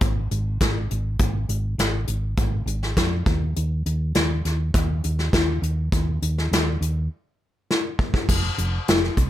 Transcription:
0.01 fingered electric bass G#1, kick, closed hi-hat
0.31 fingered electric bass G#1, closed hi-hat
0.61 fingered electric bass G#1, kick, snare, closed hi-hat
0.91 fingered electric bass G#1, closed hi-hat
1.19 fingered electric bass G#1, kick, closed hi-hat
1.49 fingered electric bass G#1, closed hi-hat
1.78 fingered electric bass G#1, snare, closed hi-hat
2.07 fingered electric bass G#1, closed hi-hat
2.37 fingered electric bass G#1, kick, closed hi-hat
2.66 fingered electric bass G#1, closed hi-hat
2.83 snare
2.97 fingered electric bass F2, kick, snare, closed hi-hat
3.26 fingered electric bass D#2, kick, closed hi-hat
3.56 fingered electric bass D#2, closed hi-hat
3.86 fingered electric bass D#2, closed hi-hat
4.15 fingered electric bass D#2, snare, closed hi-hat
4.45 fingered electric bass D#2, snare, closed hi-hat
4.74 fingered electric bass D#2, kick, closed hi-hat
5.04 fingered electric bass D#2, closed hi-hat
5.19 snare
5.33 fingered electric bass D#2, kick, snare, closed hi-hat
5.62 fingered electric bass D#2, closed hi-hat
5.92 fingered electric bass D#2, kick, closed hi-hat
6.22 fingered electric bass D#2, closed hi-hat
6.38 snare
6.51 fingered electric bass D#2, snare, closed hi-hat
6.81 fingered electric bass D#2, closed hi-hat
7.71 snare
7.99 kick
8.14 kick
8.29 fingered electric bass F1, kick, crash
8.58 fingered electric bass F1, closed hi-hat
8.88 fingered electric bass F1, snare, closed hi-hat
9.04 snare
9.17 fingered electric bass C2, kick, closed hi-hat

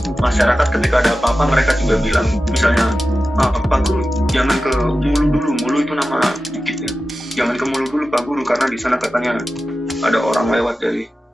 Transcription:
Already playing: wobble bass C#2, synth drone E3 C#4 G#4
0.19 wobble bass C#2, synth drone D#4, kick
0.41 closed hi-hat
0.84 kick, open hi-hat
1.05 snare, clap
1.27 wobble bass G#1, closed hi-hat
1.70 closed hi-hat
2.13 wobble bass C#2, closed hi-hat
2.25 kick
2.56 open hi-hat
2.78 snare, clap
3.00 wobble bass C#2, closed hi-hat
3.43 kick, closed hi-hat
3.64 wobble bass C#2, kick
3.86 closed hi-hat
4.29 kick, open hi-hat
4.51 snare, clap
4.72 wobble bass G#1, closed hi-hat
5.16 wobble bass G1, closed hi-hat
5.59 closed hi-hat
6.02 open hi-hat
6.23 snare, clap
6.45 closed hi-hat
6.88 closed hi-hat
7.09 synth drone E3 C#4 G#4, crash
7.31 closed hi-hat
7.74 closed hi-hat
7.86 closed hi-hat
8.18 closed hi-hat
8.61 closed hi-hat
9.04 closed hi-hat
9.47 closed hi-hat
9.59 closed hi-hat
9.90 closed hi-hat
10.34 closed hi-hat

